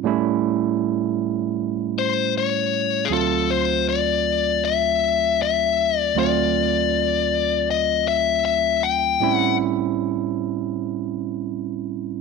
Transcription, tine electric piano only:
X:1
M:4/4
L:1/8
Q:1/4=79
K:D
V:1 name="Tine electric piano"
[A,,G,A,CE]8 | [D,,F,A,=C^E]8 | [D,,F,A,=C^E]8 | [A,,G,^B,CE]8 |]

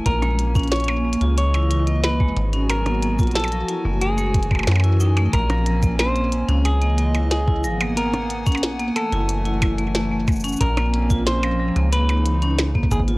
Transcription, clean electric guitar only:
X:1
M:4/4
L:1/8
Q:1/4=91
K:Bbphr
V:1 name="Clean electric guitar"
B2 d2 d2 c2 | B2 =A2 _A3 z | B2 =c2 A2 A2 | B3 =A4 z |
B2 =c2 _c3 A |]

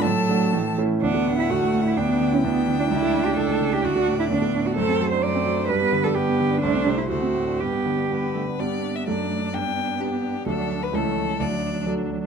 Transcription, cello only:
X:1
M:2/4
L:1/16
Q:1/4=128
K:D
V:1 name="Cello"
F,4 E,2 z2 | D3 E F3 E | D3 C B,3 D | E3 G A3 G |
F3 E D3 F | [K:G] A3 c d4 | B3 A G4 | D3 E F4 |
G6 z2 | B,4 A,4 | B,8 | F,4 E,4 |
F,8 |]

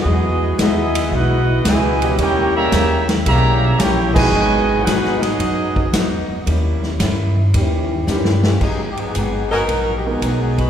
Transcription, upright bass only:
X:1
M:4/4
L:1/8
Q:"Swing" 1/4=112
K:G#m
V:1 name="Upright bass" clef=bass
E,,2 D,,2 B,,,2 C,,2 | D,,2 D,,2 B,,,2 A,,,2 | G,,,2 G,,2 F,,2 E,, z | D,,2 =G,,2 D,,2 G,,2 |
G,,2 G,,,2 A,,,2 B,,,2 |]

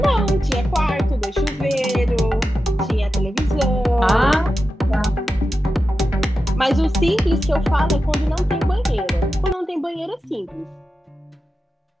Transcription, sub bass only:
X:1
M:4/4
L:1/16
Q:"Swing 16ths" 1/4=126
K:Gm
V:1 name="Sub bass" clef=bass
z2 G,,, G,,, z2 G,,, z4 F,,, z4 | z2 G,,, G,,, z2 G,,, z3 G,,, z G,,, B,,, G,,, D,,, | z2 G,,, G,,, z2 G,,, z3 G,,, z G,,, B,,, G,,, D,,, | z2 G,,, G,,, z2 G,,, z3 G,,, z G,,, B,,, G,,, D,,, |
z2 G,,, G,,, z2 G,,, z3 G,,, z G,,, B,,, G,,, D,,, |]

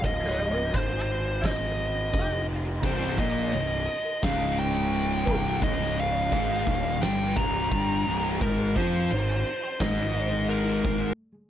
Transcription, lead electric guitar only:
X:1
M:4/4
L:1/8
Q:1/4=86
K:Cm
V:1 name="Lead electric guitar"
e2 c2 e3 z | c e3 f g3 | e f3 g b3 | B c3 e2 B2 |]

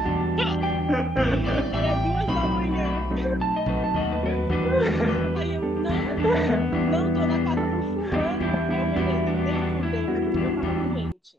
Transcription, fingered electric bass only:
X:1
M:4/4
L:1/16
Q:"Swing 16ths" 1/4=108
K:Em
V:1 name="Fingered electric bass" clef=bass
E,,8 A,,,2 A,,, z A,,,4 | B,,,8 z2 B,,, z ^D,,4 | E,,8 z2 E,, z E,,4 | E,,8 z2 E,, z E,,4 |
E,,8 z2 E,, z E,,4 |]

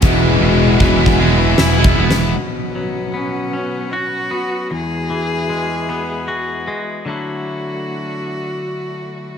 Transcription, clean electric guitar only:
X:1
M:3/4
L:1/8
Q:1/4=76
K:Dlyd
V:1 name="Clean electric guitar" clef=bass
E,, B,, F, G, E B, | B,, F, B, C F B, | E,, E, G, B, F G, | [D,F,A,DE]6 |]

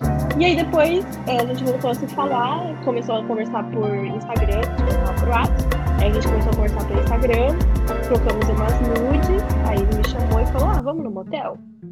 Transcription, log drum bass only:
X:1
M:4/4
L:1/16
Q:"Swing 16ths" 1/4=111
K:Dm
V:1 name="Log drum bass" clef=bass
z16 | z16 | D,,3 C,,3 D,,2 C,,3 D,, D,,2 C,, B,,, | C,,3 C,,3 C,,2 A,,,3 C,,3 C,,2 |
D,,3 C,,3 D,,2 C,,3 D,, D,,2 C,, A,,, |]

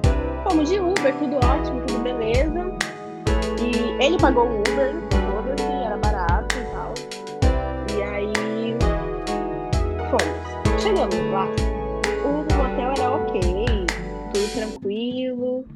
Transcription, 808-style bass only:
X:1
M:4/4
L:1/16
Q:"Swing 16ths" 1/4=65
K:Glyd
V:1 name="808-style bass" clef=bass
=C,,4 z2 B,,,2 F,,, B,,, E,,,2 z2 A,,,2- | A,,,2 A,,,4 G,,,3 F,,, G,,, G,,,3 z2 | =C,,4 =C,2 E,,,4 E,,4 A,,,2 | z2 A,,,4 F,,,2 G,, F,,, G,,, G,,,4- G,,, |]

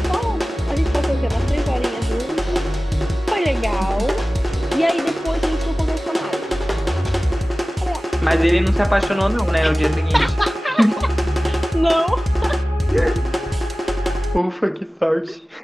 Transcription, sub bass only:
X:1
M:4/4
L:1/16
Q:1/4=167
K:C#dor
V:1 name="Sub bass" clef=bass
C,, z6 z C,,6 F,,2 | F,,, z8 z F,,,6 | F,,, z6 z F,,,6 A,,,2 | F,,, z8 z F,,,6 |
F,,, z6 z F,,,2 A,,, F,,, F,,4 | C,, z8 z C,,6 | C,, z6 z C,,6 E,,2 | C,, z8 z C,,6 |
C,, z6 z C,,6 F,,2 | F,,, z8 z F,,,6 |]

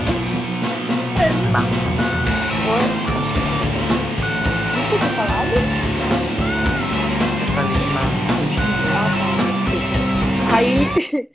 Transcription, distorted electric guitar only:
X:1
M:4/4
L:1/8
Q:1/4=109
K:Bm
V:1 name="Distorted electric guitar" clef=bass
[B,,F,B,]2 [B,,F,B,] [B,,F,B,] [B,,F,B,]2 [B,,F,B,] [B,,F,B,] | [K:Dmix] [D,,A,,D,]4 [D,,A,,D,]4 | [D,,A,,D,]4 [D,,A,,D,]4 | [G,,D,G,]4 [G,,D,G,]3 [C,G,C]- |
[C,G,C]3 [C,G,C]4 z |]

